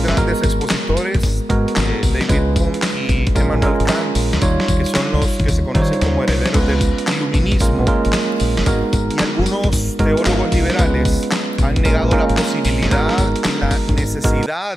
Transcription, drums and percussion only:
0.08 snare, closed hi-hat
0.17 kick, closed hi-hat, tambourine
0.44 kick, closed hi-hat, tambourine
0.61 closed hi-hat
0.70 snare, clap, closed hi-hat, tambourine
0.97 closed hi-hat, tambourine
1.14 kick, closed hi-hat
1.23 kick, closed hi-hat, tambourine
1.50 kick, closed hi-hat
1.68 closed hi-hat
1.76 snare, clap, closed hi-hat, tambourine
2.03 kick, open hi-hat, tambourine
2.21 snare, closed hi-hat
2.29 kick, closed hi-hat, tambourine
2.56 kick, closed hi-hat, tambourine
2.74 closed hi-hat
2.82 snare, clap, closed hi-hat, tambourine
3.09 kick, closed hi-hat, tambourine
3.27 kick, closed hi-hat
3.36 kick, closed hi-hat, tambourine
3.62 kick, closed hi-hat
3.80 closed hi-hat
3.88 snare, clap, closed hi-hat, tambourine
4.15 open hi-hat, tambourine
4.33 snare, closed hi-hat
4.42 kick, closed hi-hat, tambourine
4.60 snare
4.68 kick, closed hi-hat, tambourine
4.86 closed hi-hat
4.95 snare, clap, closed hi-hat, tambourine
5.22 kick, open hi-hat, tambourine
5.40 kick, closed hi-hat
5.48 kick, closed hi-hat, tambourine
5.75 kick, closed hi-hat
5.93 closed hi-hat
6.01 snare, closed hi-hat
6.28 snare, open hi-hat
6.46 snare, closed hi-hat
6.54 kick, closed hi-hat, crash, tambourine
6.81 kick, closed hi-hat, tambourine
6.98 closed hi-hat
7.07 snare, clap, closed hi-hat, tambourine
7.34 kick, closed hi-hat, tambourine
7.52 kick, closed hi-hat
7.60 kick, closed hi-hat, tambourine
7.87 kick, closed hi-hat
8.05 closed hi-hat
8.13 snare, clap, closed hi-hat, tambourine
8.40 open hi-hat, tambourine
8.57 snare, closed hi-hat
8.66 kick, closed hi-hat, tambourine
8.93 kick, closed hi-hat, tambourine
9.11 closed hi-hat
9.19 snare, clap, closed hi-hat, tambourine
9.46 closed hi-hat, tambourine
9.64 kick, closed hi-hat
9.73 kick, closed hi-hat, tambourine
9.99 kick, closed hi-hat
10.17 closed hi-hat
10.25 snare, clap, closed hi-hat, tambourine
10.52 kick, open hi-hat, tambourine
10.70 snare, closed hi-hat
10.79 kick, closed hi-hat, tambourine
11.05 kick, closed hi-hat, tambourine
11.23 closed hi-hat
11.31 snare, clap, closed hi-hat, tambourine
11.58 kick, closed hi-hat, tambourine
11.76 kick, closed hi-hat
11.85 kick, closed hi-hat, tambourine
12.11 kick, closed hi-hat
12.29 closed hi-hat
12.37 snare, clap, closed hi-hat, tambourine
12.65 open hi-hat, tambourine
12.83 snare, closed hi-hat
12.91 kick, closed hi-hat, tambourine
13.09 snare
13.18 kick, closed hi-hat, tambourine
13.36 closed hi-hat
13.44 snare, clap, closed hi-hat, tambourine
13.71 kick, open hi-hat, tambourine
13.89 kick, closed hi-hat
13.98 kick, closed hi-hat, tambourine
14.24 kick, closed hi-hat
14.43 closed hi-hat

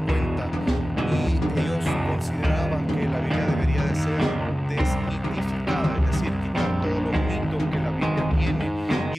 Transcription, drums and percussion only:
0.09 kick, floor tom
0.53 floor tom
0.67 kick, snare
0.98 floor tom
1.11 mid tom
1.26 kick
1.42 floor tom
1.57 mid tom
1.86 floor tom
2.44 kick, floor tom
2.89 floor tom
3.33 floor tom
3.48 mid tom
3.62 kick
3.78 floor tom
4.21 snare, floor tom
4.80 kick, floor tom
5.24 floor tom
5.69 floor tom
5.84 mid tom
5.98 kick
6.13 floor tom
6.57 snare, floor tom
7.15 kick, floor tom
7.60 floor tom
8.03 floor tom
8.17 mid tom
8.31 kick
8.46 floor tom
8.91 snare, floor tom

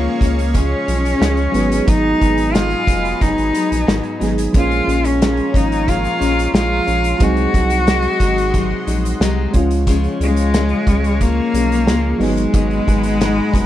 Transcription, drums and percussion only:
0.21 kick, closed hi-hat
0.39 closed hi-hat
0.54 kick, closed hi-hat
0.88 closed hi-hat
1.05 closed hi-hat
1.22 snare, closed hi-hat
1.37 closed hi-hat
1.54 snare, closed hi-hat
1.72 closed hi-hat
1.88 kick, closed hi-hat
2.21 kick, closed hi-hat
2.38 closed hi-hat
2.55 snare, closed hi-hat
2.70 closed hi-hat
2.87 kick, closed hi-hat
3.05 closed hi-hat
3.21 kick, closed hi-hat
3.38 closed hi-hat
3.55 closed hi-hat
3.72 closed hi-hat
3.88 snare, closed hi-hat
4.04 closed hi-hat
4.21 snare, closed hi-hat
4.38 closed hi-hat
4.54 kick, closed hi-hat
4.71 closed hi-hat
4.89 closed hi-hat
5.05 closed hi-hat
5.22 snare, closed hi-hat
5.37 closed hi-hat
5.54 kick, closed hi-hat
5.72 closed hi-hat
5.88 kick, closed hi-hat
6.04 closed hi-hat
6.21 closed hi-hat
6.39 closed hi-hat
6.55 snare, closed hi-hat
6.88 closed hi-hat
7.04 closed hi-hat
7.20 kick, closed hi-hat
7.37 closed hi-hat
7.54 kick, closed hi-hat
7.70 closed hi-hat
7.87 snare, closed hi-hat
8.02 closed hi-hat
8.20 kick, closed hi-hat
8.38 closed hi-hat
8.54 kick, closed hi-hat
8.87 closed hi-hat
9.05 closed hi-hat
9.21 snare, closed hi-hat
9.54 kick, closed hi-hat
9.71 closed hi-hat
9.87 kick, closed hi-hat
10.04 closed hi-hat
10.21 closed hi-hat
10.36 closed hi-hat
10.54 snare, closed hi-hat
10.69 closed hi-hat
10.87 kick, closed hi-hat
11.04 closed hi-hat
11.21 kick, closed hi-hat
11.54 closed hi-hat
11.72 closed hi-hat
11.87 snare, closed hi-hat
12.21 snare, open hi-hat
12.37 closed hi-hat
12.54 kick, closed hi-hat
12.71 closed hi-hat
12.88 kick, closed hi-hat
13.03 closed hi-hat
13.21 snare, closed hi-hat
13.54 kick, closed hi-hat

